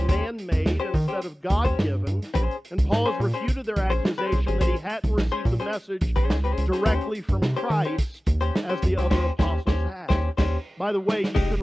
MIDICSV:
0, 0, Header, 1, 4, 480
1, 0, Start_track
1, 0, Tempo, 563380
1, 79, Time_signature, 4, 2, 24, 8
1, 9890, End_track
2, 0, Start_track
2, 0, Title_t, "Clean electric guitar"
2, 0, Program_c, 0, 27
2, 72, Note_on_c, 0, 61, 89
2, 76, Note_on_c, 0, 67, 99
2, 80, Note_on_c, 0, 72, 92
2, 199, Note_off_c, 0, 61, 0
2, 201, Note_off_c, 0, 67, 0
2, 202, Note_off_c, 0, 72, 0
2, 678, Note_on_c, 0, 72, 85
2, 685, Note_on_c, 0, 67, 81
2, 689, Note_on_c, 0, 61, 64
2, 792, Note_off_c, 0, 72, 0
2, 796, Note_off_c, 0, 67, 0
2, 797, Note_off_c, 0, 61, 0
2, 919, Note_on_c, 0, 72, 53
2, 925, Note_on_c, 0, 67, 59
2, 931, Note_on_c, 0, 61, 43
2, 1009, Note_off_c, 0, 72, 0
2, 1012, Note_off_c, 0, 67, 0
2, 1015, Note_off_c, 0, 61, 0
2, 1402, Note_on_c, 0, 72, 76
2, 1410, Note_on_c, 0, 67, 66
2, 1414, Note_on_c, 0, 61, 68
2, 1515, Note_off_c, 0, 72, 0
2, 1519, Note_off_c, 0, 67, 0
2, 1521, Note_off_c, 0, 61, 0
2, 1992, Note_on_c, 0, 61, 86
2, 1998, Note_on_c, 0, 68, 92
2, 2002, Note_on_c, 0, 72, 99
2, 2172, Note_off_c, 0, 61, 0
2, 2175, Note_off_c, 0, 68, 0
2, 2177, Note_off_c, 0, 72, 0
2, 2604, Note_on_c, 0, 72, 81
2, 2607, Note_on_c, 0, 68, 77
2, 2616, Note_on_c, 0, 61, 78
2, 2717, Note_off_c, 0, 72, 0
2, 2718, Note_off_c, 0, 68, 0
2, 2722, Note_off_c, 0, 61, 0
2, 2843, Note_on_c, 0, 72, 60
2, 2850, Note_on_c, 0, 68, 63
2, 2857, Note_on_c, 0, 61, 51
2, 2933, Note_off_c, 0, 72, 0
2, 2936, Note_off_c, 0, 68, 0
2, 2940, Note_off_c, 0, 61, 0
2, 3324, Note_on_c, 0, 72, 81
2, 3327, Note_on_c, 0, 68, 60
2, 3330, Note_on_c, 0, 61, 63
2, 3437, Note_off_c, 0, 72, 0
2, 3439, Note_off_c, 0, 68, 0
2, 3440, Note_off_c, 0, 61, 0
2, 3561, Note_on_c, 0, 72, 87
2, 3567, Note_on_c, 0, 68, 68
2, 3573, Note_on_c, 0, 61, 65
2, 3732, Note_off_c, 0, 72, 0
2, 3735, Note_off_c, 0, 68, 0
2, 3738, Note_off_c, 0, 61, 0
2, 3806, Note_on_c, 0, 72, 75
2, 3810, Note_on_c, 0, 68, 66
2, 3817, Note_on_c, 0, 61, 66
2, 3895, Note_off_c, 0, 72, 0
2, 3896, Note_off_c, 0, 68, 0
2, 3900, Note_off_c, 0, 61, 0
2, 3922, Note_on_c, 0, 61, 91
2, 3928, Note_on_c, 0, 68, 100
2, 3931, Note_on_c, 0, 72, 105
2, 4047, Note_off_c, 0, 61, 0
2, 4049, Note_off_c, 0, 68, 0
2, 4051, Note_off_c, 0, 72, 0
2, 4531, Note_on_c, 0, 72, 85
2, 4534, Note_on_c, 0, 68, 71
2, 4541, Note_on_c, 0, 61, 69
2, 4641, Note_off_c, 0, 72, 0
2, 4642, Note_off_c, 0, 68, 0
2, 4646, Note_off_c, 0, 61, 0
2, 4769, Note_on_c, 0, 72, 67
2, 4777, Note_on_c, 0, 68, 65
2, 4780, Note_on_c, 0, 61, 51
2, 4856, Note_off_c, 0, 72, 0
2, 4860, Note_off_c, 0, 68, 0
2, 4862, Note_off_c, 0, 61, 0
2, 5247, Note_on_c, 0, 72, 76
2, 5251, Note_on_c, 0, 68, 70
2, 5258, Note_on_c, 0, 61, 73
2, 5415, Note_off_c, 0, 72, 0
2, 5417, Note_off_c, 0, 68, 0
2, 5421, Note_off_c, 0, 61, 0
2, 5486, Note_on_c, 0, 72, 74
2, 5493, Note_on_c, 0, 68, 65
2, 5497, Note_on_c, 0, 61, 61
2, 5655, Note_off_c, 0, 72, 0
2, 5658, Note_off_c, 0, 68, 0
2, 5660, Note_off_c, 0, 61, 0
2, 5728, Note_on_c, 0, 72, 62
2, 5733, Note_on_c, 0, 68, 61
2, 5737, Note_on_c, 0, 61, 53
2, 5815, Note_off_c, 0, 72, 0
2, 5818, Note_off_c, 0, 68, 0
2, 5820, Note_off_c, 0, 61, 0
2, 5840, Note_on_c, 0, 61, 93
2, 5844, Note_on_c, 0, 67, 98
2, 5848, Note_on_c, 0, 72, 100
2, 6017, Note_off_c, 0, 61, 0
2, 6019, Note_off_c, 0, 67, 0
2, 6021, Note_off_c, 0, 72, 0
2, 6446, Note_on_c, 0, 72, 86
2, 6452, Note_on_c, 0, 67, 72
2, 6457, Note_on_c, 0, 61, 73
2, 6558, Note_off_c, 0, 72, 0
2, 6561, Note_off_c, 0, 67, 0
2, 6563, Note_off_c, 0, 61, 0
2, 6691, Note_on_c, 0, 72, 61
2, 6695, Note_on_c, 0, 67, 61
2, 6701, Note_on_c, 0, 61, 51
2, 6777, Note_off_c, 0, 72, 0
2, 6779, Note_off_c, 0, 67, 0
2, 6782, Note_off_c, 0, 61, 0
2, 7164, Note_on_c, 0, 72, 82
2, 7171, Note_on_c, 0, 67, 65
2, 7177, Note_on_c, 0, 61, 65
2, 7276, Note_off_c, 0, 72, 0
2, 7280, Note_off_c, 0, 67, 0
2, 7283, Note_off_c, 0, 61, 0
2, 7407, Note_on_c, 0, 72, 73
2, 7410, Note_on_c, 0, 67, 72
2, 7415, Note_on_c, 0, 61, 65
2, 7518, Note_off_c, 0, 72, 0
2, 7520, Note_off_c, 0, 67, 0
2, 7522, Note_off_c, 0, 61, 0
2, 7647, Note_on_c, 0, 72, 71
2, 7655, Note_on_c, 0, 67, 64
2, 7661, Note_on_c, 0, 61, 61
2, 7734, Note_off_c, 0, 72, 0
2, 7738, Note_off_c, 0, 67, 0
2, 7741, Note_off_c, 0, 61, 0
2, 7755, Note_on_c, 0, 61, 111
2, 7762, Note_on_c, 0, 67, 112
2, 7766, Note_on_c, 0, 72, 121
2, 7924, Note_off_c, 0, 61, 0
2, 7928, Note_off_c, 0, 67, 0
2, 7930, Note_off_c, 0, 72, 0
2, 7998, Note_on_c, 0, 61, 96
2, 8001, Note_on_c, 0, 67, 97
2, 8006, Note_on_c, 0, 72, 93
2, 8165, Note_off_c, 0, 61, 0
2, 8168, Note_off_c, 0, 67, 0
2, 8171, Note_off_c, 0, 72, 0
2, 8236, Note_on_c, 0, 72, 94
2, 8245, Note_on_c, 0, 67, 102
2, 8247, Note_on_c, 0, 61, 107
2, 8404, Note_off_c, 0, 72, 0
2, 8410, Note_off_c, 0, 67, 0
2, 8411, Note_off_c, 0, 61, 0
2, 8594, Note_on_c, 0, 72, 99
2, 8600, Note_on_c, 0, 67, 98
2, 8605, Note_on_c, 0, 61, 97
2, 8761, Note_off_c, 0, 72, 0
2, 8765, Note_off_c, 0, 67, 0
2, 8767, Note_off_c, 0, 61, 0
2, 8838, Note_on_c, 0, 72, 91
2, 8844, Note_on_c, 0, 67, 91
2, 8848, Note_on_c, 0, 61, 101
2, 9004, Note_off_c, 0, 72, 0
2, 9007, Note_off_c, 0, 67, 0
2, 9009, Note_off_c, 0, 61, 0
2, 9668, Note_on_c, 0, 56, 106
2, 9673, Note_on_c, 0, 63, 91
2, 9680, Note_on_c, 0, 67, 93
2, 9796, Note_off_c, 0, 56, 0
2, 9799, Note_off_c, 0, 63, 0
2, 9802, Note_off_c, 0, 67, 0
2, 9890, End_track
3, 0, Start_track
3, 0, Title_t, "Analog synth bass"
3, 0, Program_c, 1, 38
3, 75, Note_on_c, 1, 39, 120
3, 184, Note_off_c, 1, 39, 0
3, 444, Note_on_c, 1, 41, 89
3, 541, Note_off_c, 1, 41, 0
3, 559, Note_on_c, 1, 39, 102
3, 667, Note_off_c, 1, 39, 0
3, 802, Note_on_c, 1, 51, 127
3, 909, Note_off_c, 1, 51, 0
3, 1283, Note_on_c, 1, 39, 100
3, 1485, Note_off_c, 1, 39, 0
3, 1528, Note_on_c, 1, 43, 92
3, 1728, Note_off_c, 1, 43, 0
3, 1763, Note_on_c, 1, 43, 83
3, 1870, Note_off_c, 1, 43, 0
3, 2006, Note_on_c, 1, 34, 119
3, 2112, Note_off_c, 1, 34, 0
3, 2369, Note_on_c, 1, 37, 85
3, 2465, Note_off_c, 1, 37, 0
3, 2486, Note_on_c, 1, 44, 107
3, 2593, Note_off_c, 1, 44, 0
3, 2726, Note_on_c, 1, 46, 116
3, 2833, Note_off_c, 1, 46, 0
3, 3209, Note_on_c, 1, 34, 86
3, 3410, Note_off_c, 1, 34, 0
3, 3686, Note_on_c, 1, 36, 79
3, 3793, Note_off_c, 1, 36, 0
3, 3817, Note_on_c, 1, 32, 87
3, 3910, Note_off_c, 1, 32, 0
3, 3929, Note_on_c, 1, 34, 114
3, 4035, Note_off_c, 1, 34, 0
3, 4293, Note_on_c, 1, 36, 93
3, 4388, Note_off_c, 1, 36, 0
3, 4409, Note_on_c, 1, 34, 95
3, 4515, Note_off_c, 1, 34, 0
3, 4647, Note_on_c, 1, 46, 110
3, 4753, Note_off_c, 1, 46, 0
3, 5125, Note_on_c, 1, 34, 81
3, 5370, Note_on_c, 1, 37, 85
3, 5382, Note_off_c, 1, 34, 0
3, 5570, Note_off_c, 1, 37, 0
3, 5605, Note_on_c, 1, 37, 85
3, 5712, Note_off_c, 1, 37, 0
3, 5846, Note_on_c, 1, 39, 117
3, 5953, Note_off_c, 1, 39, 0
3, 6210, Note_on_c, 1, 43, 79
3, 6306, Note_off_c, 1, 43, 0
3, 6319, Note_on_c, 1, 48, 91
3, 6429, Note_off_c, 1, 48, 0
3, 6561, Note_on_c, 1, 51, 120
3, 6670, Note_off_c, 1, 51, 0
3, 7046, Note_on_c, 1, 39, 92
3, 7247, Note_off_c, 1, 39, 0
3, 7525, Note_on_c, 1, 41, 104
3, 7631, Note_off_c, 1, 41, 0
3, 7649, Note_on_c, 1, 37, 80
3, 7745, Note_off_c, 1, 37, 0
3, 7762, Note_on_c, 1, 39, 109
3, 7928, Note_off_c, 1, 39, 0
3, 8000, Note_on_c, 1, 39, 100
3, 8167, Note_off_c, 1, 39, 0
3, 8241, Note_on_c, 1, 39, 91
3, 8408, Note_off_c, 1, 39, 0
3, 8607, Note_on_c, 1, 39, 117
3, 8768, Note_off_c, 1, 39, 0
3, 8847, Note_on_c, 1, 39, 91
3, 9009, Note_off_c, 1, 39, 0
3, 9679, Note_on_c, 1, 29, 108
3, 9890, Note_off_c, 1, 29, 0
3, 9890, End_track
4, 0, Start_track
4, 0, Title_t, "Drums"
4, 75, Note_on_c, 9, 42, 86
4, 76, Note_on_c, 9, 36, 119
4, 160, Note_off_c, 9, 42, 0
4, 161, Note_off_c, 9, 36, 0
4, 327, Note_on_c, 9, 42, 72
4, 412, Note_off_c, 9, 42, 0
4, 442, Note_on_c, 9, 36, 98
4, 445, Note_on_c, 9, 42, 55
4, 527, Note_off_c, 9, 36, 0
4, 530, Note_off_c, 9, 42, 0
4, 561, Note_on_c, 9, 38, 110
4, 647, Note_off_c, 9, 38, 0
4, 799, Note_on_c, 9, 36, 89
4, 810, Note_on_c, 9, 46, 61
4, 885, Note_off_c, 9, 36, 0
4, 895, Note_off_c, 9, 46, 0
4, 921, Note_on_c, 9, 42, 45
4, 1006, Note_off_c, 9, 42, 0
4, 1035, Note_on_c, 9, 42, 85
4, 1121, Note_off_c, 9, 42, 0
4, 1276, Note_on_c, 9, 42, 69
4, 1280, Note_on_c, 9, 36, 107
4, 1361, Note_off_c, 9, 42, 0
4, 1366, Note_off_c, 9, 36, 0
4, 1403, Note_on_c, 9, 42, 41
4, 1408, Note_on_c, 9, 36, 98
4, 1489, Note_off_c, 9, 42, 0
4, 1493, Note_off_c, 9, 36, 0
4, 1524, Note_on_c, 9, 38, 121
4, 1609, Note_off_c, 9, 38, 0
4, 1762, Note_on_c, 9, 42, 78
4, 1847, Note_off_c, 9, 42, 0
4, 1893, Note_on_c, 9, 42, 56
4, 1897, Note_on_c, 9, 38, 32
4, 1979, Note_off_c, 9, 42, 0
4, 1982, Note_off_c, 9, 38, 0
4, 2001, Note_on_c, 9, 42, 81
4, 2004, Note_on_c, 9, 36, 125
4, 2087, Note_off_c, 9, 42, 0
4, 2089, Note_off_c, 9, 36, 0
4, 2139, Note_on_c, 9, 42, 31
4, 2224, Note_off_c, 9, 42, 0
4, 2255, Note_on_c, 9, 42, 70
4, 2340, Note_off_c, 9, 42, 0
4, 2370, Note_on_c, 9, 36, 95
4, 2374, Note_on_c, 9, 42, 54
4, 2456, Note_off_c, 9, 36, 0
4, 2460, Note_off_c, 9, 42, 0
4, 2491, Note_on_c, 9, 38, 99
4, 2576, Note_off_c, 9, 38, 0
4, 2737, Note_on_c, 9, 46, 65
4, 2823, Note_off_c, 9, 46, 0
4, 2845, Note_on_c, 9, 42, 50
4, 2931, Note_off_c, 9, 42, 0
4, 2964, Note_on_c, 9, 42, 85
4, 2966, Note_on_c, 9, 36, 89
4, 3050, Note_off_c, 9, 42, 0
4, 3052, Note_off_c, 9, 36, 0
4, 3101, Note_on_c, 9, 42, 30
4, 3186, Note_off_c, 9, 42, 0
4, 3205, Note_on_c, 9, 42, 74
4, 3208, Note_on_c, 9, 36, 98
4, 3290, Note_off_c, 9, 42, 0
4, 3293, Note_off_c, 9, 36, 0
4, 3334, Note_on_c, 9, 42, 46
4, 3419, Note_off_c, 9, 42, 0
4, 3452, Note_on_c, 9, 38, 118
4, 3537, Note_off_c, 9, 38, 0
4, 3680, Note_on_c, 9, 42, 71
4, 3686, Note_on_c, 9, 36, 92
4, 3766, Note_off_c, 9, 42, 0
4, 3771, Note_off_c, 9, 36, 0
4, 3817, Note_on_c, 9, 42, 52
4, 3902, Note_off_c, 9, 42, 0
4, 3926, Note_on_c, 9, 36, 114
4, 3926, Note_on_c, 9, 42, 86
4, 4011, Note_off_c, 9, 36, 0
4, 4011, Note_off_c, 9, 42, 0
4, 4057, Note_on_c, 9, 42, 36
4, 4142, Note_off_c, 9, 42, 0
4, 4171, Note_on_c, 9, 42, 73
4, 4256, Note_off_c, 9, 42, 0
4, 4292, Note_on_c, 9, 36, 92
4, 4296, Note_on_c, 9, 42, 49
4, 4377, Note_off_c, 9, 36, 0
4, 4382, Note_off_c, 9, 42, 0
4, 4411, Note_on_c, 9, 38, 99
4, 4496, Note_off_c, 9, 38, 0
4, 4646, Note_on_c, 9, 36, 89
4, 4654, Note_on_c, 9, 46, 58
4, 4731, Note_off_c, 9, 36, 0
4, 4739, Note_off_c, 9, 46, 0
4, 4766, Note_on_c, 9, 42, 51
4, 4851, Note_off_c, 9, 42, 0
4, 4881, Note_on_c, 9, 42, 82
4, 4966, Note_off_c, 9, 42, 0
4, 5120, Note_on_c, 9, 42, 77
4, 5125, Note_on_c, 9, 36, 105
4, 5205, Note_off_c, 9, 42, 0
4, 5210, Note_off_c, 9, 36, 0
4, 5247, Note_on_c, 9, 42, 46
4, 5252, Note_on_c, 9, 36, 91
4, 5332, Note_off_c, 9, 42, 0
4, 5337, Note_off_c, 9, 36, 0
4, 5369, Note_on_c, 9, 38, 127
4, 5454, Note_off_c, 9, 38, 0
4, 5490, Note_on_c, 9, 42, 33
4, 5575, Note_off_c, 9, 42, 0
4, 5602, Note_on_c, 9, 42, 81
4, 5687, Note_off_c, 9, 42, 0
4, 5734, Note_on_c, 9, 42, 58
4, 5738, Note_on_c, 9, 38, 33
4, 5819, Note_off_c, 9, 42, 0
4, 5823, Note_off_c, 9, 38, 0
4, 5841, Note_on_c, 9, 42, 84
4, 5843, Note_on_c, 9, 36, 121
4, 5926, Note_off_c, 9, 42, 0
4, 5928, Note_off_c, 9, 36, 0
4, 5972, Note_on_c, 9, 42, 33
4, 6057, Note_off_c, 9, 42, 0
4, 6090, Note_on_c, 9, 42, 67
4, 6176, Note_off_c, 9, 42, 0
4, 6208, Note_on_c, 9, 36, 94
4, 6210, Note_on_c, 9, 42, 48
4, 6294, Note_off_c, 9, 36, 0
4, 6295, Note_off_c, 9, 42, 0
4, 6325, Note_on_c, 9, 38, 123
4, 6410, Note_off_c, 9, 38, 0
4, 6448, Note_on_c, 9, 42, 39
4, 6533, Note_off_c, 9, 42, 0
4, 6570, Note_on_c, 9, 46, 57
4, 6655, Note_off_c, 9, 46, 0
4, 6685, Note_on_c, 9, 42, 53
4, 6770, Note_off_c, 9, 42, 0
4, 6802, Note_on_c, 9, 42, 93
4, 6803, Note_on_c, 9, 36, 83
4, 6887, Note_off_c, 9, 42, 0
4, 6888, Note_off_c, 9, 36, 0
4, 6935, Note_on_c, 9, 42, 35
4, 7020, Note_off_c, 9, 42, 0
4, 7042, Note_on_c, 9, 42, 77
4, 7045, Note_on_c, 9, 36, 114
4, 7127, Note_off_c, 9, 42, 0
4, 7130, Note_off_c, 9, 36, 0
4, 7172, Note_on_c, 9, 42, 44
4, 7257, Note_off_c, 9, 42, 0
4, 7289, Note_on_c, 9, 38, 114
4, 7374, Note_off_c, 9, 38, 0
4, 7408, Note_on_c, 9, 42, 39
4, 7493, Note_off_c, 9, 42, 0
4, 7516, Note_on_c, 9, 42, 85
4, 7521, Note_on_c, 9, 36, 94
4, 7601, Note_off_c, 9, 42, 0
4, 7606, Note_off_c, 9, 36, 0
4, 7654, Note_on_c, 9, 42, 59
4, 7658, Note_on_c, 9, 38, 30
4, 7739, Note_off_c, 9, 42, 0
4, 7743, Note_off_c, 9, 38, 0
4, 7759, Note_on_c, 9, 49, 90
4, 7761, Note_on_c, 9, 36, 108
4, 7764, Note_on_c, 9, 38, 109
4, 7844, Note_off_c, 9, 49, 0
4, 7846, Note_off_c, 9, 36, 0
4, 7849, Note_off_c, 9, 38, 0
4, 8000, Note_on_c, 9, 36, 103
4, 8002, Note_on_c, 9, 38, 107
4, 8085, Note_off_c, 9, 36, 0
4, 8087, Note_off_c, 9, 38, 0
4, 8240, Note_on_c, 9, 36, 102
4, 8243, Note_on_c, 9, 38, 90
4, 8325, Note_off_c, 9, 36, 0
4, 8329, Note_off_c, 9, 38, 0
4, 8606, Note_on_c, 9, 36, 110
4, 8607, Note_on_c, 9, 38, 107
4, 8692, Note_off_c, 9, 36, 0
4, 8692, Note_off_c, 9, 38, 0
4, 8844, Note_on_c, 9, 49, 89
4, 8847, Note_on_c, 9, 36, 113
4, 8849, Note_on_c, 9, 38, 107
4, 8929, Note_off_c, 9, 49, 0
4, 8932, Note_off_c, 9, 36, 0
4, 8934, Note_off_c, 9, 38, 0
4, 9445, Note_on_c, 9, 38, 105
4, 9531, Note_off_c, 9, 38, 0
4, 9575, Note_on_c, 9, 38, 81
4, 9660, Note_off_c, 9, 38, 0
4, 9679, Note_on_c, 9, 36, 127
4, 9680, Note_on_c, 9, 49, 112
4, 9764, Note_off_c, 9, 36, 0
4, 9765, Note_off_c, 9, 49, 0
4, 9812, Note_on_c, 9, 42, 37
4, 9890, Note_off_c, 9, 42, 0
4, 9890, End_track
0, 0, End_of_file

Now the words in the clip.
man made instead of God given. And Paul has refuted their accusation that he hadn't received the message directly from Christ as the other apostles had. By the way, you can